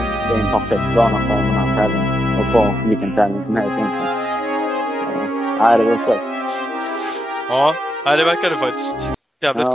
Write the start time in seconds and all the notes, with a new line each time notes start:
Already playing: G#3 G4 D#5
0.20 G1 G2 A#3
0.43 C4
0.66 C2 C3 G3 E4 E5
1.13 A#3
1.37 G#3
1.60 G3
1.83 F3
2.08 G3
2.30 G#3
2.54 A#3
2.99 C4
3.22 C#4
3.45 C4 G#4
3.92 F5
4.15 D#5
4.37 D#4 C#5
4.60 C5
4.83 C#4 A#4
5.06 G#4
5.29 G4 A#4
5.52 C5
5.76 F4 C#5
5.98 D#5
6.21 C4 G4 E5
6.44 C5
6.67 E4 A#4
6.90 G#4
7.12 G4 A#4
7.58 C5
7.81 A#4
8.03 F4 G#4
8.49 D#4
8.71 C#4
8.94 C2 C3 D#4 G4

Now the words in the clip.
det är en perfekt bana för en sån här tävling. Och för vilken tävling som helst egentligen. Så, nej det var fräckt. Ja, nej det verkade faktiskt jävligt Ja.